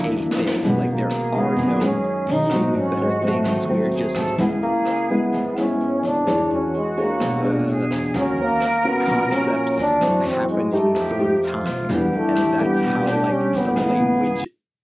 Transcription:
Already playing: upright bass D2, nylon-string guitar F#2 E3 A#3 D4, trombone A#3, flute section E4
0.00 mid tom
0.16 kick
0.31 snare
0.40 upright bass F#1
0.46 snare
0.62 upright bass B1, nylon-string guitar B2 D#3 G#3 C#4, flute section G#4, kick, closed hi-hat
0.67 trombone B3
0.86 upright bass B1, closed hi-hat
0.91 trombone A#3
1.10 cross-stick, closed hi-hat
1.33 nylon-string guitar D#3 G#3 C#4, closed hi-hat
1.39 trombone B3
1.57 upright bass F#2, nylon-string guitar F#2, kick, closed hi-hat
1.80 nylon-string guitar D#3 G#3 C#4, cross-stick, closed hi-hat
1.85 trombone C#4
2.03 closed hi-hat
2.27 upright bass B1, kick, closed hi-hat
2.33 trombone D#4
2.50 upright bass G#1, nylon-string guitar G#2 F#3 A3 C4, flute section F#4, kick, cross-stick, closed hi-hat
2.73 upright bass G#1, closed hi-hat
2.79 trombone C#4
2.97 closed hi-hat
3.03 trombone G#3
3.21 nylon-string guitar F#3 A3 C4, trombone A3, closed hi-hat
3.44 upright bass D#2, nylon-string guitar D#3, kick, cross-stick, closed hi-hat
3.68 nylon-string guitar F#3 A3 C4, closed hi-hat
3.91 flute section G#4, closed hi-hat
4.15 upright bass G#1, flute section A4, kick, cross-stick, closed hi-hat
4.38 upright bass C#2, nylon-string guitar C#3 G#3 E4, trombone B3, flute section G#4, kick, closed hi-hat
4.62 upright bass C#2, trombone A#3, closed hi-hat
4.86 cross-stick, closed hi-hat
5.09 nylon-string guitar G#3 B3 E4, trombone B3, closed hi-hat
5.33 upright bass G#1, nylon-string guitar G#2, kick, closed hi-hat
5.57 nylon-string guitar G#3 B3 E4, trombone C#4, cross-stick, closed hi-hat
5.80 closed hi-hat
6.03 upright bass C#2, trombone D4, kick, closed hi-hat
6.25 upright bass E2, nylon-string guitar E3 D4 G#4 C#5, flute section F#4, kick, cross-stick, closed hi-hat
6.50 upright bass E2, trombone C#4, closed hi-hat
6.74 trombone G#3, closed hi-hat
6.97 trombone A#3, nylon-string guitar D4 G#4 C#5, closed hi-hat
7.20 upright bass B1, nylon-string guitar B2, kick, cross-stick, closed hi-hat
7.44 nylon-string guitar D4 G#4 C#5, closed hi-hat
7.67 flute section G#4, closed hi-hat
7.91 upright bass E2, kick, cross-stick, closed hi-hat
8.14 upright bass D#2, nylon-string guitar D#3 A#3 C#4 F#4, flute section A#4, kick, closed hi-hat
8.19 trombone C#4
8.37 upright bass D#2, closed hi-hat
8.42 trombone A#3
8.61 cross-stick, closed hi-hat
8.84 trombone B3, nylon-string guitar C#4 F#4, closed hi-hat
9.08 upright bass A#1, nylon-string guitar A#2, kick, closed hi-hat
9.31 nylon-string guitar A#3 C#4 F#4, trombone C#4, cross-stick, closed hi-hat
9.55 closed hi-hat
9.78 upright bass D#2, trombone D4, kick, closed hi-hat
10.01 nylon-string guitar F#2 E3 A3 C4, upright bass F#2, flute section F#4, kick, cross-stick, closed hi-hat
10.25 upright bass F#2, trombone C4, closed hi-hat
10.48 trombone G#3, closed hi-hat
10.71 nylon-string guitar A3 D#4 G4, trombone A3, closed hi-hat
10.95 upright bass F2, nylon-string guitar F3, flute section G4, kick, cross-stick, closed hi-hat
11.19 nylon-string guitar A3 D#4 G4, closed hi-hat
11.35 flute section G4
11.43 flute section F4, closed hi-hat
11.65 upright bass B1, kick, cross-stick, closed hi-hat
11.89 upright bass E2, nylon-string guitar E3 G3 D4, flute section G4, kick, closed hi-hat
11.94 trombone B3
12.13 upright bass E2, trombone A3, closed hi-hat
12.36 cross-stick, closed hi-hat
12.59 nylon-string guitar G3 D4, trombone B3, closed hi-hat
12.83 upright bass B1, nylon-string guitar B2, kick, closed hi-hat
13.06 trombone D4, cross-stick, closed hi-hat
13.30 nylon-string guitar G3 D4, trombone C#4, closed hi-hat
13.53 upright bass E2, trombone B3, kick, closed hi-hat
13.75 upright bass C#2, nylon-string guitar C#3 E3 B3 D#4, flute section G#4, kick, cross-stick, closed hi-hat
14.00 upright bass C#2, closed hi-hat
14.24 closed hi-hat

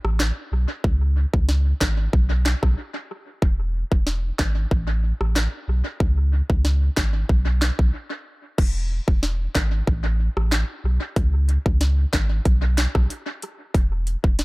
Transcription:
0.04 sub bass A1, cross-stick
0.20 snare, clap
0.52 sub bass B1
0.84 sub bass C#2, kick
1.34 sub bass C#2, kick
1.49 snare
1.81 sub bass G#1, kick, snare, clap
2.13 sub bass B1, kick
2.46 snare, clap
2.63 sub bass B1, kick, cross-stick
3.42 sub bass E1, kick
3.92 sub bass E1, kick
4.07 snare
4.39 sub bass G#1, kick, snare, clap
4.71 sub bass A1, kick
5.21 sub bass A1, cross-stick
5.36 snare, clap
5.68 sub bass B1
6.00 sub bass C#2, kick
6.50 sub bass C#2, kick
6.65 snare
6.97 sub bass G#1, kick, snare, clap
7.29 sub bass B1, kick
7.62 snare, clap
7.79 sub bass B1, kick
8.58 sub bass E1, kick, crash
9.08 sub bass E1, kick
9.23 snare
9.55 sub bass G#1, kick, snare, clap
9.87 sub bass A1, kick
10.37 sub bass A1, cross-stick
10.52 snare, clap
10.84 sub bass B1
11.16 sub bass C#2, kick, closed hi-hat
11.49 closed hi-hat
11.66 sub bass C#2, kick
11.81 snare, closed hi-hat
12.13 sub bass G#1, kick, snare, clap, closed hi-hat
12.45 sub bass B1, kick, closed hi-hat
12.77 snare, clap, closed hi-hat
12.95 sub bass B1, kick, cross-stick
13.10 closed hi-hat
13.42 closed hi-hat
13.74 sub bass E1, kick, closed hi-hat
14.07 closed hi-hat
14.24 sub bass E1, kick
14.39 snare, closed hi-hat

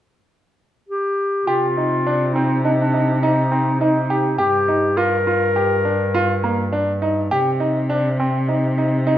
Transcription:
0.89 clarinet G4
1.47 cello C3, clarinet F4, grand piano G4
1.77 grand piano D#4
2.07 grand piano D4
2.33 grand piano C4, clarinet D#4
2.63 clarinet D4, grand piano D#4
2.78 clarinet D4
2.93 grand piano D#4
3.22 clarinet D#4, grand piano D#4
3.52 grand piano C4
3.79 clarinet D#4, grand piano D#4
4.10 grand piano G4
4.38 cello G2, grand piano G4, clarinet G4
4.68 grand piano D#4
4.97 grand piano F4, clarinet A#4
5.27 grand piano F4
5.56 grand piano G4
5.85 grand piano D4
6.15 grand piano F4
6.44 grand piano A#3
6.73 grand piano D4
7.02 grand piano D#4
7.31 cello C3, grand piano G4
7.60 grand piano D#4
7.90 grand piano D4
8.20 grand piano C4
8.48 grand piano D#4
8.78 grand piano D#4
9.07 grand piano D#4

